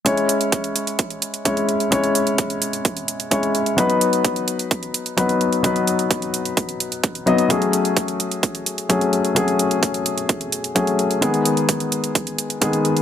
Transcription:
<<
  \new Staff \with { instrumentName = "Grand piano" } { \time 4/4 \key cis \minor \tempo 4 = 129 <gis cis' e' cis''>2. <gis cis' e' cis''>4 | <gis cis' e' cis''>2. <gis cis' e' cis''>4 | <fis b dis' b'>2. <fis b dis' b'>4 | <fis b dis' b'>2. r8 <fis b dis' dis''>8 |
<fis a cis' gis'>2. <fis a cis' gis'>4 | <fis a cis' gis'>2. <fis a cis' gis'>4 | <dis gis b gis'>2. <dis gis b gis'>4 | }
  \new DrumStaff \with { instrumentName = "Drums" } \drummode { \time 4/4 <hh bd>16 hh16 hh16 hh16 <hh bd>16 hh16 hh16 hh16 <hh bd>16 hh16 hh16 hh16 <hh bd>16 hh16 hh16 hh16 | <hh bd>16 hh16 hh16 hh16 <hh bd>16 hh16 hh16 hh16 <hh bd>16 hh16 hh16 hh16 <hh bd>16 hh16 hh16 hh16 | <hh bd>16 hh16 hh16 hh16 <hh bd>16 hh16 hh16 hh16 <hh bd>16 hh16 hh16 hh16 <hh bd>16 hh16 hh16 hh16 | <hh bd>16 hh16 hh16 hh16 <hh bd>16 hh16 hh16 hh16 <hh bd>16 hh16 hh16 hh16 <hh bd>16 hh16 hh16 hh16 |
<hh bd>16 hh16 hh16 hh16 <hh bd>16 hh16 hh16 hh16 <hh bd>16 hh16 hh16 hh16 <hh bd>16 hh16 hh16 hh16 | <hh bd>16 hh16 hh16 hh16 <hh bd>16 hh16 hh16 hh16 <hh bd>16 hh16 hh16 hh16 <hh bd>16 hh16 hh16 hh16 | <hh bd>16 hh16 hh16 hh16 <hh bd>16 hh16 hh16 hh16 <hh bd>16 hh16 hh16 hh16 <hh bd>16 hh16 hh16 hh16 | }
>>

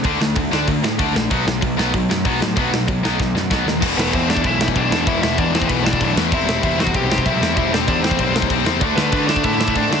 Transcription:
<<
  \new Staff \with { instrumentName = "Lead electric guitar" } { \time 4/4 \key e \minor \tempo 4 = 192 r1 | r1 | r1 | r8 <b b'>8 <c' c''>8 <d' d''>8 <e' e''>8 <e' e''>8 <d' d''>4 |
<e' e''>8 <e' e''>8 <d' d''>8 <c' c''>8 <b b'>8 <d' d''>4 r8 | <e' e''>4 <e' e''>8 <fis' fis''>8 <g' g''>4 <e' e''>4 | <e' e''>8 <d' d''>8 <d' d''>8 <c' c''>4 r4. | r8 <b b'>4 <d' d''>8 <e' e''>4 <d' d''>4 | }
  \new Staff \with { instrumentName = "Distorted electric guitar" } { \clef bass \time 4/4 \key e \minor <d a d'>8 <d a>8 <d a>8 <d a d'>8 <d a>8 <d a>8 <d a d'>8 <d a>8 | <b, fis b>8 <b, fis>8 <b, fis>8 <b, fis b>8 <b, fis>8 <b, fis>8 <b, fis b>8 <b, fis>8 | <b, fis b>8 <b, fis>8 <b, fis>8 <b, fis b>8 <b, fis>8 <b, fis>8 <b, fis b>8 <b, fis>8 | r1 |
r1 | r1 | r1 | <d a d'>8 <d a d'>8 <d a d'>8 <d a d'>8 <d a d'>8 <d a d'>8 <d a d'>8 <d a d'>8 | }
  \new Staff \with { instrumentName = "Distorted electric guitar" } { \clef bass \time 4/4 \key e \minor <d a d'>8 <d a>8 <d a>8 <d a d'>8 <d a>8 <d a>8 <d a d'>8 <d a>8 | <b, fis b>8 <b, fis>8 <b, fis>8 <b, fis b>8 <b, fis>8 <b, fis>8 <b, fis b>8 <b, fis>8 | <b, fis b>8 <b, fis>8 <b, fis>8 <b, fis b>8 <b, fis>8 <b, fis>8 <b, fis b>8 <b, fis>8 | <e, b, e>8 <e, b, e>8 <e, b, e>8 <e, b, e>8 <e, b, e>8 <e, b, e>8 <e, b, e>8 <e, b, e>8 |
<e, b, e>8 <e, b, e>8 <e, b, e>8 <e, b, e>8 <e, b, e>8 <e, b, e>8 <e, b, e>8 <e, b, e>8 | <c g c'>8 <c g c'>8 <c g c'>8 <c g c'>8 <c g c'>8 <c g c'>8 <c g c'>8 <c g c'>8 | <c g c'>8 <c g c'>8 <c g c'>8 <c g c'>8 <c g c'>8 <c g c'>8 <c g c'>8 <c g c'>8 | <d a d'>8 <d a d'>8 <d a d'>8 <d a d'>8 <d a d'>8 <d a d'>8 <d a d'>8 <d a d'>8 | }
  \new Staff \with { instrumentName = "Overdriven electric guitar" } { \clef bass \time 4/4 \key e \minor r1 | r1 | r1 | <e, b, e>2.~ <e, b, e>8 <e, b, e>8 |
<e, b, e>2.~ <e, b, e>8 <e, b, e>8 | <c g c'>2.~ <c g c'>8 <c g c'>8 | <c g c'>2.~ <c g c'>8 <c g c'>8 | <d a d'>2.~ <d a d'>8 <d a d'>8 | }
  \new Staff \with { instrumentName = "Picked electric bass" } { \clef bass \time 4/4 \key e \minor d,8 d,8 d,8 d,8 d,8 a,8 d,8 ais,,8 | b,,8 b,,8 b,,8 b,,8 b,,8 fis,8 b,,8 a,8 | b,,8 b,,8 b,,8 b,,8 b,,8 fis,8 b,,8 dis,8 | e,,8 e,,8 e,4 b,,4 b,,8 e,8 |
e,,8 e,,8 e,4 b,,4 b,,8 e,8 | e,,8 e,,8 e,4 b,,4 b,,8 e,8 | e,,8 e,,8 e,4 b,,4 b,,8 e,8 | d,8 d,8 d4 a,4 a,8 d8 | }
  \new DrumStaff \with { instrumentName = "Drums" } \drummode { \time 4/4 <hho bd>8 sn8 <hho bd>8 sn8 <hho bd>8 sn8 <hho bd>8 sn8 | <hho bd>8 sn8 <hho bd>8 sn8 <hho bd>8 sn8 <hho bd>8 sn8 | <hho bd>8 sn8 <hho bd>8 sn8 <bd sn>8 sn8 <bd sn>8 sn8 | <cymc bd>8 sn8 <cymc bd>8 sn16 bd16 <cymc bd>8 sn16 bd16 <cymc bd>8 sn8 |
<cymc bd>8 sn8 <cymc bd>8 sn16 bd16 <cymc bd>8 sn16 bd16 <cymc bd>8 sn8 | <cymc bd>8 sn8 <cymc bd>8 sn16 bd16 <cymc bd>8 sn16 bd16 <cymc bd>8 sn8 | <cymc bd>8 sn8 <cymc bd>8 sn16 bd16 <cymc bd>8 sn16 bd16 <cymc bd>8 sn8 | <cymc bd>8 sn8 <cymc bd>8 sn16 bd16 <cymc bd>8 sn16 bd16 <cymc bd>8 sn8 | }
>>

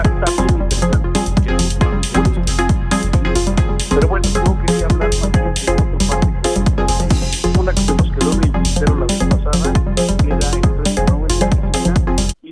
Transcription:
<<
  \new Staff \with { instrumentName = "Synth stab" } { \time 4/4 \key f \minor \tempo 4 = 136 <f c' aes'>16 r8 <f c' aes'>16 r8. <f c' aes'>16 r8 <f c' aes'>16 r8 <f c' aes'>16 r8 | <f c' aes'>16 r8 <f c' aes'>16 r8. <f c' aes'>16 r8 <f c' aes'>16 r8 <f c' aes'>16 r8 | <f c' aes'>16 r8 <f c' aes'>16 r8. <f c' aes'>16 r8 <f c' aes'>16 r8 <f c' aes'>16 r8 | <f c' aes'>16 r8 <f c' aes'>16 r8. <f c' aes'>16 r8 <f c' aes'>16 r8 <f c' aes'>16 <f c' aes'>16 r16 |
<f c' aes'>16 r8 <f c' aes'>16 r8. <f c' aes'>16 r8 <f c' aes'>16 r8 <f c' aes'>16 r8 | <f c' aes'>16 r8 <f c' aes'>16 r8. <f c' aes'>16 r8 <f c' aes'>16 r8 <f c' aes'>16 r8 | <f c' aes'>16 r8 <f c' aes'>16 r8. <f c' aes'>16 r8 <f c' aes'>16 r8 <f c' aes'>16 r8 | }
  \new Staff \with { instrumentName = "Synth arpeggio sound" } { \clef bass \time 4/4 \key f \minor f16 r16 f'16 g16 r16 g16 r16 f16 r16 f'16 g16 r16 g16 r16 f16 r16 | f'16 g16 r16 g16 r16 f16 r16 f'16 g16 r16 g16 r16 f16 r16 f'16 g16 | r16 g16 r16 f16 r16 f'16 g16 r16 g16 r16 f16 r16 f'16 g16 r16 g16 | r16 f16 r16 f'16 g16 r16 g16 r16 f16 r16 f'16 g16 r16 g16 r16 f16 |
r16 f16 r16 f'16 g16 r16 g16 r16 f16 r16 f'16 g16 r16 g16 r16 f16 | r16 f'16 g16 r16 g16 r16 f16 r16 f'16 g16 r16 g16 r16 f16 r16 f'16 | g16 r16 g16 r16 f16 r16 f'16 g16 r16 g16 r16 f16 r16 f'16 g16 r16 | }
  \new Staff \with { instrumentName = "Sub bass" } { \clef bass \time 4/4 \key f \minor r16 f,,16 r16 f,,16 r16 f,,16 f,,16 f,,16 r16 f,,16 r16 f,,16 r16 f,,16 f,,16 f,,16 | r16 f,,16 r16 f,,16 r16 f,,16 f,,16 f,,16 r16 f,,16 r16 f,,16 r16 f,,16 f,,16 f,,16 | r16 f,,16 r16 f,,16 r16 f,,16 f,,16 f,,16 r16 f,,16 r16 f,,16 r16 f,,16 f,,16 f,,16 | r16 f,,16 r16 f,,16 r16 f,,16 f,,16 f,,16 r16 f,,16 r16 f,,16 r16 f,,16 f,,16 f,,16 |
r16 f,,16 r16 f,,16 r16 f,,16 f,,16 f,,16 r16 f,,16 r16 f,,16 r16 f,,16 f,,16 f,,16 | r16 f,,16 r16 f,,16 r16 f,,16 f,,16 f,,16 r16 f,,16 r16 f,,16 r16 f,,16 f,,16 f,,16 | r16 f,,16 r16 f,,16 r16 f,,16 f,,16 f,,16 r16 f,,16 r16 f,,16 r16 f,,16 f,,16 f,,16 | }
  \new DrumStaff \with { instrumentName = "Drums" } \drummode { \time 4/4 <hh bd>8 hho16 hh16 <hh bd>8 hho16 hh16 <hh bd>8 hho16 hh16 <hh bd>8 hho16 hh16 | <hh bd>8 hho16 hh16 <hh bd>8 hho16 hh16 <hh bd>8 hho16 hh16 <hh bd>8 hho16 hh16 | <hh bd>8 hho16 hh16 <hh bd>8 hho16 hh16 <hh bd>8 hho16 hh16 <hh bd>8 hho16 hh16 | <hh bd>8 hho16 hh16 <hh bd>8 hho16 hh16 <hh bd>8 hho16 hh16 <hh bd>8 hho16 hh16 |
<cymc hh bd>8 hho16 hh16 <hh bd>8 hho16 hh16 <hh bd>8 hho16 hh16 <hh bd>8 hho16 hh16 | <hh bd>8 hho16 hh16 <hh bd>8 hho16 hh16 <hh bd>8 hho16 hh16 <hh bd>8 hho16 hh16 | <hh bd>8 hho16 hh16 <hh bd>8 hho16 hh16 <hh bd>8 hho16 hh16 <hh bd>8 hho16 hh16 | }
>>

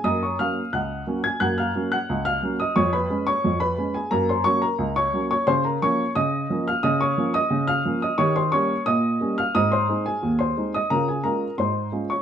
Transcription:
<<
  \new Staff \with { instrumentName = "Upright piano" } { \time 2/4 \key ges \lydian \tempo 4 = 88 <ees'' ees'''>16 <des'' des'''>16 <f'' f'''>8 <ges'' ges'''>8. <aes'' aes'''>16 | <ges'' ges'''>16 <f'' f'''>8 <ges'' ges'''>8 <f'' f'''>8 <ees'' ees'''>16 | <des'' des'''>16 <ces'' ces'''>8 <des'' des'''>8 <ces'' ces'''>8 <aes' aes''>16 | <bes' bes''>16 <c'' c'''>16 <des'' des'''>16 <bes' bes''>8 <des'' des'''>8 <des'' des'''>16 |
\key bes \dorian <c'' c'''>16 <bes' bes''>16 <des'' des'''>8 <ees'' ees'''>8. <f'' f'''>16 | <ees'' ees'''>16 <des'' des'''>8 <ees'' ees'''>8 <f'' f'''>8 <ees'' ees'''>16 | <des'' des'''>16 <c'' c'''>16 <des'' des'''>8 <ees'' ees'''>8. <f'' f'''>16 | <ees'' ees'''>16 <c'' c'''>8 <aes' aes''>8 <c'' c'''>8 <ees'' ees'''>16 |
<bes' bes''>16 <aes' aes''>16 <bes' bes''>8 <c'' c'''>8. <des'' des'''>16 | }
  \new Staff \with { instrumentName = "Upright piano" } { \time 2/4 \key ges \lydian <ges, bes>8 <ges bes des'>8 des,8 <ges bes des'>8 | <ges, bes>8 <ges bes des'>8 des,8 <ges bes des'>8 | f,8 <aes des'>8 f,8 <aes des'>8 | <ges, bes>8 <ges bes des'>8 des,8 <ges bes des'>8 |
\key bes \dorian des8 <f bes des'>8 des8 <f bes des'>8 | des8 <f bes des'>8 des8 <f bes des'>8 | <ees g'>8 <g bes des'>8 bes,8 <g bes des'>8 | <aes, c'>8 <aes c' ees'>8 ees,8 <aes c' ees'>8 |
<des f'>8 <aes des' f'>8 aes,8 <aes des' f'>8 | }
>>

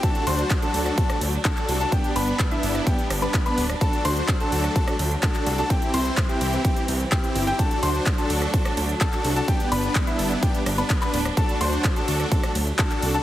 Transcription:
<<
  \new Staff \with { instrumentName = "Grand piano" } { \time 4/4 \key d \mixolydian \tempo 4 = 127 a''8 c'''8. a''8. a''8 r8 a''8. a''16 | g''8 b''8. e''8. g''8 r16 b''8 b''8 r16 | a''8 c'''8. a''8. a''8 r8 a''8. a''16 | g''8 c'''8. g''8. g''8 r8 g''8. g''16 |
a''8 c'''8. a''8. a''8 r8 a''8. a''16 | g''8 b''8. e''8. g''8 r16 b''8 b''8 r16 | a''8 c'''8. a''8. a''8 r8 a''8. a''16 | }
  \new Staff \with { instrumentName = "Supersaw synth" } { \time 4/4 \key d \mixolydian <d' fis' a'>8 <d' fis' c''>8. <d' fis' a'>8. <d' fis' a'>8 r8 <d' fis' a'>8. <d' fis' a'>16 | <b d' g'>8 <b d' b'>8. <b d' e'>8. <b d' g'>8 r16 <b d' b'>8 <b d' b'>8 r16 | <d' fis' a'>8 <d' fis' c''>8. <d' fis' a'>8. <d' fis' a'>8 r8 <d' fis' a'>8. <d' fis' a'>16 | <c' e' g'>8 <c' e' c''>8. <c' e' g'>8. <c' e' g'>8 r8 <c' e' g'>8. <c' e' g'>16 |
<d' fis' a'>8 <d' fis' c''>8. <d' fis' a'>8. <d' fis' a'>8 r8 <d' fis' a'>8. <d' fis' a'>16 | <b d' g'>8 <b d' b'>8. <b d' e'>8. <b d' g'>8 r16 <b d' b'>8 <b d' b'>8 r16 | <d' fis' a'>8 <d' fis' c''>8. <d' fis' a'>8. <d' fis' a'>8 r8 <d' fis' a'>8. <d' fis' a'>16 | }
  \new Staff \with { instrumentName = "String section" } { \time 4/4 \key d \mixolydian << { d'1~ | d'1~ | d'1 | c'1 |
d'1 | d'1~ | d'1 | } \\ { <fis a>1 | <g b>1 | <fis a>1 | <e g>1 |
<fis a>1 | <g b>1 | <fis a>1 | } >> }
  \new Staff \with { instrumentName = "Analog synth bass" } { \clef bass \time 4/4 \key d \mixolydian r8 d,8 r8 d,8 r8 d,8 r8 c,8 | r8 g,,8 r8 g,,8 r8 g,,8 r8 d,,8 | r8 d,8 r8 d,8 r8 d,8 r8 c,8 | r8 c,8 r8 c,8 r8 c,8 r8 g,,8 |
r8 d,8 r8 d,8 r8 d,8 r8 c,8 | r8 g,,8 r8 g,,8 r8 g,,8 r8 d,,8 | r8 d,8 r8 d,8 r8 d,8 r8 c,8 | }
  \new DrumStaff \with { instrumentName = "Drums" } \drummode { \time 4/4 <hh bd cymr>16 hh16 <hho cymr>16 hh16 <hc hh bd cymr>16 hh16 <hho cymr>16 <hh ss>16 <hh bd cymr>16 <hh ss>16 <hho cymr>16 hh16 <hc hh bd cymr>16 <hc hh>16 <hho cymr>16 hh16 | <hh bd cymr>16 hh16 <hho cymr>8 <hc hh bd cymr>16 hh16 <hho cymr>16 <hh ss>16 <hh bd cymr>16 hh16 <hho cymr ss>16 hh16 <hc hh bd cymr>16 hh16 <hho cymr>16 <hh ss>16 | <hh bd cymr>16 hh16 <hho cymr>16 hh16 <hc hh bd cymr>16 hh16 <hho cymr>16 <hh ss>16 <hh bd cymr>16 <hh ss>16 <hho cymr>16 hh16 <hc hh bd cymr>16 <hc hh>16 <hho cymr>16 hh16 | <hh bd cymr>16 hh16 <hho cymr>16 hh16 <hc hh bd cymr>16 hh16 <hho cymr>16 hh16 <hh bd cymr>16 hh16 <hho cymr>16 hh16 <hc hh bd cymr>16 hh16 <hho cymr>16 hh16 |
<hh bd cymr>16 hh16 <hho cymr>16 hh16 <hc hh bd cymr>16 hh16 <hho cymr>16 <hh ss>16 <hh bd cymr>16 <hh ss>16 <hho cymr>16 hh16 <hc hh bd cymr>16 <hc hh>16 <hho cymr>16 hh16 | <hh bd cymr>16 hh16 <hho cymr>16 hh16 <hc hh bd cymr>16 hh16 <hho cymr>16 hh16 <hh bd cymr>16 hh16 <hho cymr ss>16 hh16 <hc hh bd cymr>16 <hc hh>16 <hho cymr>16 <hh ss>16 | <hh bd cymr>16 hh16 <hho cymr>16 hh16 <hc hh bd cymr>16 hh16 <hho cymr>16 <hh ss>16 <hh bd cymr>16 <hh ss>16 <hho cymr>16 hh16 <hc hh bd cymr>16 <hc hh>16 <hho cymr>16 hh16 | }
>>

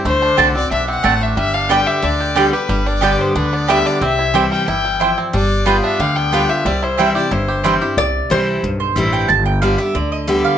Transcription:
<<
  \new Staff \with { instrumentName = "Fiddle" } { \time 4/4 \key c \major \tempo 4 = 182 c''4. d''8 e''8 fis''4 e''8 | e''8 f''8 g''8 e''8 d''4. b'8~ | b'8 d''4 c''8 b'8 d''8 e''8 d''8 | e''4. g''8 g''4. r8 |
d''4. e''8 f''8 g''4 e''8 | d''8 c''8 e''8 d''8 c''4. r8 | r1 | r1 | }
  \new Staff \with { instrumentName = "Resonator guitar played with a steel bar" } { \time 4/4 \key c \major r1 | r1 | r1 | r1 |
r1 | r1 | d''4 c''4~ c''16 r4. r16 | r1 | }
  \new Staff \with { instrumentName = "Mandolin" } { \time 4/4 \key c \major r4 <c' fis' d'' a''>8 r4. <c' fis' d'' a''>8 r8 | r4 <b g' d'' g''>8 r4. <b g' d'' g''>8 r8 | r4 <b g' d'' g''>8 r4. <b g' d'' g''>8 r8 | r4 <c' e' c'' g''>8 r4. <c' e' c'' g''>8 r8 |
r4 <b f' b' g''>8 r4. <b f' b' g''>8 r8 | r4 <c' e' c'' g''>8 r4. <c' e' c'' g''>8 r8 | r2 r8 c''8 e''8 g''8 | a''8 g''8 f''8 e''8 d''8 ees''8 e''8 f''8 | }
  \new Staff \with { instrumentName = "Five-string banjo" } { \time 4/4 \key c \major a8 d'8 d'8 c'8 d'8 c'8 a8 d'8 | g8 d'8 g8 g'8 d'8 g'8 g8 g'8 | g8 d'8 g'8 b8 d'8 b8 g8 d'8 | c'8 e'8 g'8 g8 e'8 g8 e'8 c'8 |
d'4 b8 d'8 g8 b8 d'8 g'8 | g8 e'8 g8 g'8 e'8 g'8 g8 g'8 | r1 | r1 | }
  \new Staff \with { instrumentName = "Steel-string acoustic guitar" } { \clef bass \time 4/4 \key c \major << { r4 <d a c' fis'>8 <c' fis'>8 r2 | r4 <d g b g'>4 r4 <d g b g'>8 <b g'>8 | r4 <d g b g'>4 r4 <d g b g'>4 | r4 <e g c' e'>4 r2 |
r4 <g b f'>4 r4 <g b f'>8 <b f'>8 | r4 <e g c' e'>8 <c' e'>8 r4 <e g c' e'>8 <c' e'>8 | r4 <e g c' e'>4 r4 <e g c' e'>4 | r4 <d g b g'>8 <b g'>8 r4 <d g b g'>4 | } \\ { d2 b,4 a,4 | g,2 d2 | g,2 d2 | c2 e4 f4 |
g2 d2 | c2 g,2 | c2 g,2 | g,2 d2 | } >> }
  \new Staff \with { instrumentName = "Upright bass" } { \clef bass \time 4/4 \key c \major d,4 c,4 b,,4 a,,4 | g,,2 d,2 | g,,2 d,2 | c,2 g,,2 |
g,,2 d,2 | c,2 g,,2 | c,4 c,4 b,,4 a,,4 | g,,2 d,2 | }
>>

